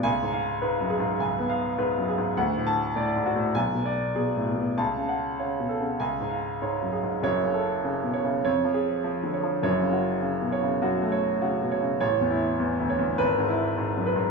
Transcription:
<<
  \new Staff \with { instrumentName = "Grand piano" } { \time 4/4 \key fis \minor \tempo 4 = 101 << { gis''4 r2. | r8 a''4 r8 gis''4 r4 | a''4 r4 gis''4 r4 | cis''4 r4 cis''4 r4 |
cis''4 r2. | cis''4 r4 b'4 r4 | } \\ { r8 eis''8 b'8 gis'8 gis''8 eis''8 b'8 gis'8 | fis''4 d''8 fis'8 r8 d''8 gis'8 b,8 | r8 fis''8 cis''8 a'8 r8 eis''8 cis''8 gis'8 | r8 a'8 cis8 cis''8 r8 gis'8 eis8 cis''8 |
r8 fis'4 cis''8 fis'8 cis''8 fis'8 cis''8 | r8 e'4 cis''8 r8 e'8 gis,8 b'8 | } >> }
  \new Staff \with { instrumentName = "Grand piano" } { \clef bass \time 4/4 \key fis \minor \tuplet 3/2 { cis,8 gis,4 gis,8 fis,8 gis,8 cis,8 b4 gis,8 fis,8 gis,8 } | \tuplet 3/2 { d,8 a,4 a,8 gis,8 a,8 b,,8 b,4 b,8 a,8 b,8 } | \tuplet 3/2 { cis,8 cis4 cis8 b,8 cis8 cis,8 gis,4 gis,8 fis,8 gis,8 } | \tuplet 3/2 { <fis,, fis,>8 cis4 r8 b,8 cis8 eis,8 eis4 r8 d8 eis8 } |
\tuplet 3/2 { <fis,, fis,>8 cis4 cis8 b,8 cis8 fis,8 a4 cis8 b,8 cis8 } | \tuplet 3/2 { a,,8 e,4 e,8 d,8 e,8 gis,,8 gis,4 r8 fis,8 gis,8 } | }
>>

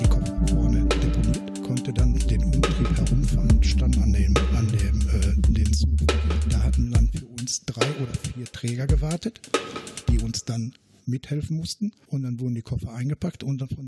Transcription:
<<
  \new Staff \with { instrumentName = "Synth drone" } { \time 4/4 \key c \mixolydian \tempo 4 = 139 <g d'>1~ | <g d'>1 | r1 | r1 |
r1 | r1 | r1 | r1 | }
  \new Staff \with { instrumentName = "Wobble bass" } { \clef bass \time 4/4 \key c \mixolydian r8. a,,2~ a,,16 r4 | r8. a,,2~ a,,16 f,,4 | c,2~ c,8 a,8 c,4~ | c,8. d,2~ d,16 c,8. r16 |
r1 | r1 | r1 | r1 | }
  \new DrumStaff \with { instrumentName = "Drums" } \drummode { \time 4/4 <hh bd>8 hh8 hh4 <hh sn>8. hh16 hh8 hh8 | hh8 <hh bd>8 hh8. hh16 <hh sn>8 sn16 hh16 hh8 hh8 | <hh bd>8 hh8 hh4 <hh sn>8. hh16 hh8 hh8 | hh8 <hh bd>8 hh8. hh16 <hh sn>8 sn16 hh16 hh8 hh8 |
<hh bd>8 hh8 hh4 <hh sn>8. hh16 hh8 hh8 | hh8 <hh bd>8 hh8. hh16 <hh sn>8 sn16 hh16 hh16 bd16 hh8 | r4 r4 r4 r4 | r4 r4 r4 r4 | }
>>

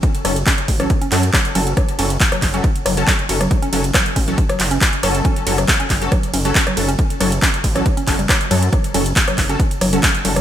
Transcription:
<<
  \new Staff \with { instrumentName = "Synth stab" } { \time 4/4 \key fis \minor \tempo 4 = 138 r8 <fis cis' a'>16 r4 <fis cis' a'>16 r8 <fis cis' a'>16 r8. <fis cis' a'>8 | r8 <fis cis' a'>16 r4 <fis cis' a'>16 r8. <fis cis' a'>8 r16 <fis cis' a'>16 r16 | r8 <fis cis' a'>16 r4 <fis cis' a'>16 r4. <fis cis' a'>8~ | <fis cis' a'>8 <fis cis' a'>16 r4 <fis cis' a'>16 r8. <fis cis' a'>8 r16 <fis cis' a'>16 r16 |
r8 <fis cis' a'>16 r4 <fis cis' a'>16 r8 <fis cis' a'>16 r8. <fis cis' a'>8 | r8 <fis cis' a'>16 r4 <fis cis' a'>16 r8. <fis cis' a'>8 r16 <fis cis' a'>16 r16 | }
  \new Staff \with { instrumentName = "Synth arpeggio sound" } { \clef bass \time 4/4 \key fis \minor r8 fis16 r16 cis'16 r8 fis16 r16 cis'16 r8 fis16 r16 cis'16 r16 | fis16 r16 cis'16 r8 fis16 r16 cis'16 r8 fis16 r16 cis'16 r8 fis16 | r16 cis'16 r8 fis16 r16 cis'16 r8 fis16 r16 cis'16 r8 fis16 r16 | cis'16 r8 fis16 r16 cis'16 r8 fis16 r16 cis'16 r8 fis16 r16 cis'16 |
r8 fis16 r16 cis'16 r8 fis16 r16 cis'16 cis'16 g16 fis16 r16 fis16 r16 | fis16 r16 cis'16 r8 fis16 r16 cis'16 r8 fis16 r16 cis'16 r8 fis16 | }
  \new Staff \with { instrumentName = "Analog synth bass" } { \clef bass \time 4/4 \key fis \minor r8 fis,,8 r8 a,,8 r8 fis,8 r8 fis,,8 | r8 fis,,8 r8 fis,,8 r8 fis,,8 r8 fis,,8 | r8 fis,,8 r8 a,,8 r8 fis,,8 r8 fis,,8 | r8 fis,,8 r8 fis,,8 r8 fis,,8 r8 fis,,8 |
r8 fis,,8 r8 a,,8 r8 fis,,8 r8 fis,8 | r8 fis,,8 r8 fis,,8 r8 fis,,8 r8 fis,,8 | }
  \new DrumStaff \with { instrumentName = "Drums" } \drummode { \time 4/4 <hh bd cymr>16 hh16 <hho cymr ss>16 hh16 <hc hh bd cymr>16 hh16 <hho bd cymr>16 <hh ss>16 <hh bd cymr>16 hh16 <hc hho cymr>16 hh16 <hc hh bd cymr ss>16 hh16 <hho cymr>16 hh16 | <hh bd cymr ss>16 hh16 <hho cymr>16 hh16 <hc hh bd cymr>16 <hh ss>16 <hc hho bd cymr>16 hh16 <hh bd cymr>16 hh16 <hho cymr ss>16 hh16 <hc hh bd cymr>16 hh16 <hho cymr>16 <hh ss>16 | <hh bd cymr>16 hh16 <hho cymr>16 hh16 <hc hh bd cymr ss>16 hh16 <hho bd cymr>16 hh16 <hh bd cymr>16 <hh ss>16 <hc hho cymr>16 hh16 <hc hh bd cymr>16 hh16 <hho cymr ss>16 hh16 | <hh bd cymr>16 hh16 <hho cymr>16 <hh ss>16 <hc hh bd cymr>16 hh16 <hc hho bd cymr>16 hh16 <hh bd cymr ss>16 hh16 <hho cymr>16 hh16 <hc hh bd cymr>16 <hh ss>16 <hho cymr>16 hh16 |
<hh bd cymr>16 hh16 <hho cymr ss>16 hh16 <hc hh bd cymr>16 hh16 <hho bd cymr>16 <hh ss>16 <hh bd cymr>16 hh16 <hc hho bd cymr>16 hh16 <hc hh bd cymr ss>16 hh16 <hho cymr>16 hh16 | <hh bd cymr ss>16 hh16 <hho cymr>16 hh16 <hc hh bd cymr>16 <hh ss>16 <hc hho bd cymr>16 hh16 <hh bd cymr>16 hh16 <hho cymr ss>16 hh16 <hc hh bd cymr>16 hh16 <hho cymr>16 <hh ss>16 | }
>>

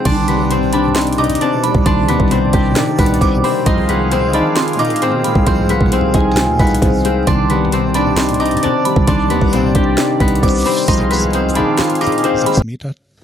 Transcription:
<<
  \new Staff \with { instrumentName = "Synth bell" } { \time 4/4 \key c \minor \tempo 4 = 133 c'''4. b''8 c'''8 d'''4 b''8 | c'''2. d'''8 b''8 | c'''4. b''8 c'''8 d'''4 b''8 | c'''2 r2 |
c'''4. b''8 c'''8 d'''4 b''8 | c'''2. d'''8 b''8 | c'''4. b''8 c'''8 d'''4 b''8 | }
  \new Staff \with { instrumentName = "Guzheng" } { \time 4/4 \key c \minor <d' d''>8 <b b'>8 <c' c''>8 <d' d''>8 r8 <ees' ees''>8 <d' d''>8 r8 | <d' d''>8 <b b'>8 <c' c''>8 <g' g''>4 <b b'>4 <c' c''>8 | <ees' ees''>8 <b b'>8 <c' c''>8 <d' d''>8 r8 <ees' ees''>8 <c' c''>8 r8 | <c' c''>8 <b b'>8 <c' c''>8 <aes' aes''>4 <b b'>4 <c' c''>8 |
<d' d''>8 <b b'>8 <c' c''>8 <d' d''>8 r8 <ees' ees''>8 <d' d''>8 r8 | <d' d''>8 <b b'>8 <c' c''>8 <g' g''>4 <b b'>4 <c' c''>8 | <ees' ees''>8 <b b'>8 <c' c''>8 <d' d''>8 r8 <ees' ees''>8 <c' c''>8 r8 | }
  \new Staff \with { instrumentName = "Analog synth pad" } { \time 4/4 \key c \minor <c ees d''>1~ | <c ees d''>1 | <aes' f''>1~ | <aes' f''>1 |
<c ees d''>1~ | <c ees d''>1 | <aes' f''>1 | }
  \new Staff \with { instrumentName = "Grand piano" } { \time 4/4 \key c \minor ees8 g8 c'8 d'8 ees'8 d'8 c'8 g8 | ees8 g8 c8 d'8 ees'8 d'8 c'8 g8 | f8 aes8 c'8 ees'8 f'8 ees'8 c'8 aes8 | f8 aes8 c8 ees'8 f'8 ees'8 c'8 aes8 |
ees8 g8 c'8 d'8 ees'8 d'8 c'8 g8 | ees8 g8 c8 d'8 ees'8 d'8 c'8 g8 | f8 aes8 c'8 ees'8 f'8 ees'8 c'8 aes8 | }
  \new Staff \with { instrumentName = "808-style bass" } { \clef bass \time 4/4 \key c \minor c,2. r8. c,16 | c,8 ees,16 c,8. c,8 r8 c,8 c,8 r8 | c,4.~ c,16 r2 c,16 | c,8. c,8. c,8. d,16 c,8 c,4 |
c,2. r8. c,16 | c,8 ees,16 c,8. c,8 r8 c,8 c,8 r8 | c,4.~ c,16 r2 c,16 | }
  \new DrumStaff \with { instrumentName = "Drums" } \drummode { \time 4/4 <cymc hh bd>8 hh8 hh8 hh8 <hh sn>32 hh32 hh32 hh32 hh32 hh32 hh32 hh32 hh8 hh16 bd16 | <hh bd>8 hh16 bd16 hh8 <hh bd>8 \tuplet 3/2 { <hh sn>16 r16 r16 <hh bd>16 hh16 hh16 } <hh bd>8 hho8 | <hh bd>8 hh8 hh8 hh8 <hh sn>32 hh32 hh32 hh32 hh32 hh32 hh32 hh32 hh8 hh16 bd16 | <hh bd>8 hh16 bd16 hh8 <hh bd>8 \tuplet 3/2 { <hh sn>16 r16 r16 <hh bd>16 hh16 hh16 } <hh bd>8 hh8 |
<hh bd>8 hh8 hh8 hh8 <hh sn>32 hh32 hh32 hh32 hh32 hh32 hh32 hh32 hh8 hh16 bd16 | <hh bd>8 hh16 bd16 hh8 <hh bd>8 \tuplet 3/2 { <hh sn>16 r16 r16 <hh bd>16 hh16 hh16 } <hh bd>8 hho8 | <hh bd>8 hh8 hh8 hh8 <hh sn>32 hh32 hh32 hh32 hh32 hh32 hh32 hh32 hh8 hh16 bd16 | }
>>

